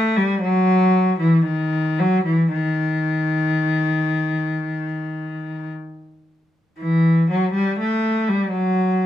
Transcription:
cello
Already playing: A3
0.17 G3
0.41 F#3
1.20 E3
1.44 D#3
1.99 F#3
2.24 E3
2.52 D#3
6.78 E3
7.31 F#3
7.53 G3
7.79 A3
8.28 G3
8.52 F#3

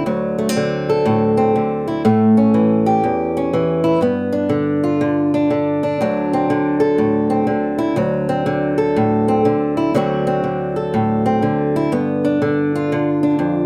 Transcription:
steel-string acoustic guitar
Already playing: D3
0.06 D2 F#3
0.38 A3
0.49 C4
0.57 D3
0.89 A4
1.05 A2
1.37 C4
1.56 D3
1.88 E4
2.05 A2 A3
2.37 C#4
2.54 E3
2.86 G4
3.04 E2
3.37 C#4
3.53 E3
3.84 E4
4.01 G2 B3
4.32 D4
4.49 D3
4.84 F4
5.01 D3
5.34 D4
5.50 D3
5.83 D4
6.01 D2 F#3
6.33 C4
6.50 D3
6.80 A4
6.98 A2
7.30 C4
7.47 D3
7.78 E4
7.96 D2 F#3
8.29 C4
8.46 D3
8.78 A4
8.96 A2
9.28 C4
9.45 D3
9.77 E4
9.94 D2 D3 F#3 C4 F#4
10.27 C4
10.44 D3
10.76 A4
10.94 A2
11.26 C4
11.42 D3
11.76 E4
11.92 G2 B3
12.24 D4
12.42 D3
12.75 F4
12.92 D3
13.23 D4
13.39 F2

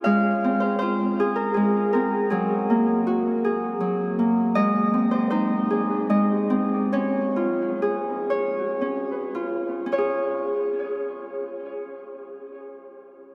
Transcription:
harp
Already playing: C#4 F4 G#4 C#5
0.04 G#3 F5
0.44 C4
0.60 C5
0.79 F4 C5
1.20 G#4
1.36 A#4
1.54 G#3 G#4
1.93 C4 A#4
2.30 F#3 G#4
2.70 A#3
3.07 F#4
3.45 G#4
3.80 F#3
4.19 A#3
4.55 G#3 D#5
4.94 C4
5.11 C5
5.30 D#4 C5
5.70 G#4
6.10 G#3 D#5
6.50 C4
6.93 C#4 C#5
7.36 F4
7.82 G#4
8.30 C#5
8.81 C#4
9.35 F4
9.86 C#4
9.92 F4 C#5
9.98 G#4

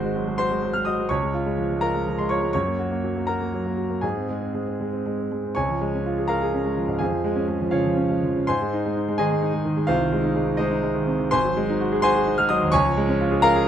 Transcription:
grand piano
Already playing: G#1 G#3 F#4 C5 C6
0.04 G#3
0.16 F#3
0.28 G#3
0.38 F#4 C5 C6
0.51 G#3
0.62 F#3
0.73 G#3 F6
0.85 F#4 D#5 D#6
0.99 G#3
1.09 C#2 C#5 C#6
1.23 G#3
1.34 F4
1.46 G#3
1.58 F3
1.71 G#3
1.81 F4 A#4 A#5
1.95 G#3
2.07 F3
2.18 G#3 C6
2.29 F4 C#5 C#6
2.42 G#3
2.53 F#2 C#5 C#6
2.67 A#3
2.79 F#4
2.91 A#3
3.04 F#3
3.17 A#3
3.27 F#4 A#4 A#5
3.41 A#3
3.53 F#3
3.66 A#3
3.77 F#4
3.90 A#3
4.01 G#2 G#4 G#5
4.17 C4
4.29 G#3
4.42 C4
4.55 G#3
4.67 C4
4.81 G#3
4.93 C4
5.06 G#3
5.18 C4
5.32 G#3
5.45 C4
5.55 C#2 C#5 G#5 C#6
5.69 F3
5.81 G#3
5.94 C#4
6.06 F4
6.18 G#4
6.28 F4 A#4 F5 A#5
6.42 G#4
6.54 C#4
6.65 G#3
6.77 F3
6.88 G#2
6.99 F2 G#4 F5 G#5
7.12 F3
7.24 G#3
7.36 C#4
7.48 G#3
7.61 F3
7.71 C#3 F4 C#5 F5
7.85 F3
7.97 C#4
8.10 G#3
8.24 F3
8.37 C#3
8.47 G#2 C5 G#5 C6
8.62 G#3
8.74 D#4
8.86 G#3
8.96 D#4
9.08 G#3
9.18 D#3 G#4 D#5 G#5
9.31 G#3
9.42 D#4
9.54 G#3
9.65 D#3
9.77 G#3
9.87 C2 F4 C5 F5
10.00 D#3
10.12 G#3
10.24 D#4
10.36 G#3
10.47 D#4
10.57 G#3 D#4 C5 D#5
10.71 D#4
10.83 G#3
10.95 D#3
11.07 C3
11.20 D#3
11.31 G#1 C5 G#5 C6
11.45 F#3
11.57 G#3
11.70 D#4
11.81 F#4
11.92 G#4
12.02 F#4 C5 G#5 C6
12.15 G#4
12.26 D#4
12.38 G#3 F6
12.49 F#3 D#5 D#6
12.61 D#2
12.72 C#2 C#5 G#5 C#6
12.85 F3
12.97 G#3
13.09 C#4
13.21 F4
13.31 G#4
13.42 F4 A#4 F5 A#5
13.56 G#4

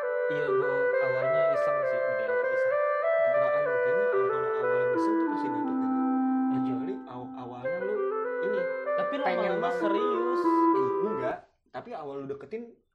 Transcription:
clarinet
0.03 B4
0.47 G4
0.62 B4
0.93 C5
1.22 E5
1.54 D5
1.83 C5
2.27 B4
2.43 C5
2.71 D5
3.03 E5
3.33 D5
3.66 B4
4.13 G4
4.29 A4
4.62 B4
4.95 E4
5.27 D4
5.64 C4
7.64 C5
7.80 B4
7.95 G4
8.11 A4
8.25 B4
8.57 C5
8.86 D5
9.18 C5
9.50 B4
9.81 E4
9.97 G#4
10.14 F4
10.44 E4
10.73 G4
11.05 A4

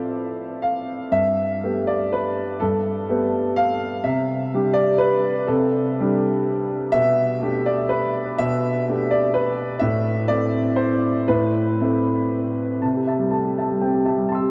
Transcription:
grand piano
Already playing: C4 F4 A4
0.62 F5
1.11 G2 E5
1.63 A3 B3 G4
1.87 D5
2.13 B4
2.60 G2 A4
3.09 A3 B3 G4
3.56 F5
4.04 C3 E5
4.54 G3 D4 G4
4.73 D5
4.98 B4
5.47 C3 A4
6.00 G3 D4 G4
6.92 B2 E5
7.42 A3 D4 G4
7.66 D5
7.89 B4
8.38 B2 E5
8.88 A3 D4 G4
9.11 D5
9.34 B4
9.79 A2 E5
10.28 A3 C4 E4 D5
10.76 C5
11.28 A2 B4
11.81 A3 C4 E4
12.82 C3 A5
12.94 G4
13.07 E5 A5
13.19 G3
13.31 A3 A5
13.44 G4
13.58 E5 A5
13.71 G3
13.81 C4 G5
13.94 G4
14.05 E5 A5
14.17 G3
14.29 A5 C6
14.35 E6
14.40 G4

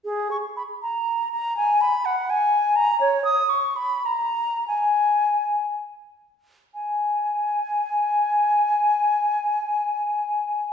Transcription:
flute
0.05 G#4
0.31 C#6
0.57 B5
0.82 A#5
1.32 A#5
1.57 G#5
1.81 B5
2.05 F#5
2.30 G#5
2.76 A#5
3.01 C#5
3.24 D#6
3.49 C#6
3.76 B5
4.05 A#5
4.68 G#5
6.74 G#5

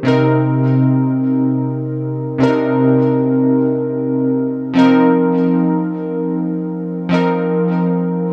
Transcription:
synth keys
0.03 C3 C4 D#4
0.08 A#4
2.38 C3 C4 D4
2.43 A#4
2.48 D#4
4.74 F3 C4 D#4
4.79 A#4
7.09 F3 C4 D#4
7.14 A#4

